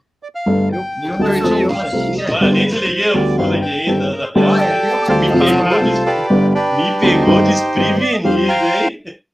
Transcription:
0.23 bandoneon D5
0.35 bandoneon F5
0.46 upright piano G1 G2 G3 A3 D4 A4
0.72 bandoneon G5
1.19 upright piano D2 D3 G3 A3 D4 A4, bandoneon A5
1.44 upright piano F2 F3 A3 C4 A4
1.69 bandoneon F5
1.92 upright piano C2 C3 F3 A3 C4 A4
2.18 bandoneon D#5
2.39 upright piano G1 G2 D3 G3 B3 G4, bandoneon D5 D#5
2.53 bandoneon C5
2.66 bandoneon B4
2.76 bandoneon C5
3.13 upright piano D2 D3 G3 B3 G4, bandoneon D5
3.38 upright piano G1 G2 D#3 G3 C4 G4, bandoneon F5
3.62 bandoneon G5
3.87 upright piano G1 G2 D#3 G3 C4 G4, bandoneon A4
4.12 bandoneon A#4
4.23 bandoneon C5
4.35 upright piano G1 G2 D3 G3 A3 G4, bandoneon G4 A4 D5
4.60 bandoneon D5 G5
5.08 upright piano D2 D3 G3 A3 G4, bandoneon A4 C5 F5
5.33 upright piano F2 C3 F3 A3 F4
5.58 bandoneon D5
5.69 bandoneon F4 A4 C5
5.81 upright piano C2 C3 F3 A3 F4
6.06 bandoneon G4 B4 D5
6.30 upright piano G1 G2 D3 G3 B3 G4
6.54 bandoneon D4 G4 B4
7.02 upright piano D2 D3 G3 B3 G4, bandoneon D#4 G4 C5
7.26 upright piano G1 G2 D#3 G3 C4 G4
7.76 upright piano G1 G2 D#3 G3 C4 G4, bandoneon C5
8.01 bandoneon D5
8.12 bandoneon D#5
8.24 upright piano F2 F3 G3 C4 G4, bandoneon C5 F5
8.48 bandoneon F5 G5 A#5

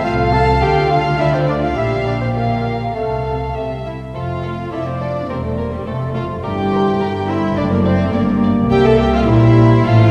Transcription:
Already playing: cor anglais A4, flute F5
0.04 double bass section C2, cello section C3, bassoon F4, viola section A4, violin section F5, clarinet F5
0.33 bassoon A4, french horn section A4 F5, violin section A5, clarinet A5
0.62 double bass section D2, cello section D3, viola section F4, bassoon G4, violin section G5, clarinet G5
0.91 bassoon F4, french horn section A4 F5, clarinet F5, violin section F5
1.19 bassoon E4, violin section D5 E5, clarinet E5
1.34 bassoon C4, violin section C5, clarinet C5
1.48 bassoon D4, french horn section A4 F5, violin section D5, clarinet D5
1.63 bassoon F4, clarinet F5, violin section F5
1.76 double bass section A#1, cello section A#2, bassoon E4, cor anglais G4, french horn section G4 F5, viola section G4, clarinet E5, violin section E5 F5, flute F5
2.06 bassoon D4, clarinet D5, violin section D5
2.21 bassoon C4, clarinet C5, violin section C5
2.35 bassoon A#3, viola section F4, french horn section G4 F5, clarinet A#4, violin section A#4 F5
2.95 double bass section C2, cello section C3, bassoon A3, violin section A4 F5, cor anglais A4, viola section A4, clarinet A4, french horn section A4 F5
3.55 double bass section C2, cello section C3, cor anglais G4, french horn section G4 E5, violin section E5, flute E5
3.85 viola section E4, clarinet E4, flute E5, violin section E5
4.14 double bass section F1, cello section F2, bassoon A3, french horn section C4, clarinet F4, viola section F4, violin section A4 F5, cor anglais C5, flute F5
4.43 bassoon F3, french horn section A3, violin section A4
4.72 double bass section F1, cello section F2, clarinet E4, viola section E4, violin section A4 E5, cor anglais D5, flute E5
4.86 clarinet C4, viola section C4, flute C5, violin section C5
5.00 clarinet D4, viola section D4, violin section A4 D5, flute D5
5.29 double bass section E1, cello section E2, bassoon G3, french horn section G3, clarinet C4, viola section C4, violin section A#4 C5, cor anglais C5, flute C5
5.43 clarinet A3, viola section A3, violin section A4, flute A4
5.58 clarinet A#3, viola section A#3, flute A#4, violin section A#4
5.72 clarinet G3, viola section G3, flute G4, violin section G4
5.86 double bass section F1, cello section F2, french horn section F3, viola section A3, clarinet A3, bassoon A3, flute A4, violin section A4, cor anglais C5
6.14 clarinet F4, viola section F4, violin section A4 F5, flute F5
6.43 double bass section G1, cello section G2, french horn section E3, bassoon A3, viola section G4, clarinet G4, violin section A#4 G5, cor anglais D5, flute G5
6.72 violin section A#4, cor anglais C5
7.00 double bass section G1, cello section G2, french horn section D3, violin section A#4, cor anglais A#4
7.27 french horn section G3, clarinet E4, viola section E4, violin section A#4 E5, cor anglais C5, flute E5
7.57 double bass section F#1, cello section F#2, french horn section A3, clarinet D4, viola section D4, flute D5, violin section D5, cor anglais D5
7.70 clarinet A#3, viola section A#3, violin section A#4, flute A#4
7.84 viola section C4, clarinet C4, violin section C5 D5, flute C5
8.13 double bass section G1, cello section G2, bassoon G3, viola section A#3, clarinet A#3, french horn section A#3, violin section A#4 D5, flute A#4, cor anglais D5
8.43 violin section D5
8.70 double bass section C2, cello section C3, bassoon G3, viola section G4, clarinet G4, cor anglais E5, violin section G5, flute G5
8.84 viola section A4, clarinet A4, violin section E5 A5, flute A5
8.99 viola section G4, clarinet G4, violin section G5, flute G5
9.13 clarinet F4, viola section F4, violin section E5 F5, flute F5
9.27 double bass section A#1, cello section A#2, french horn section G3, clarinet E4, viola section E4, violin section A#4 E5, cor anglais C5, flute E5
9.42 violin section C5
9.57 violin section A#4
9.71 violin section C5
9.84 double bass section A1, cello section A2, bassoon A3, french horn section A3, clarinet F4, viola section F4, violin section A4 F5, flute F5
10.00 violin section C5

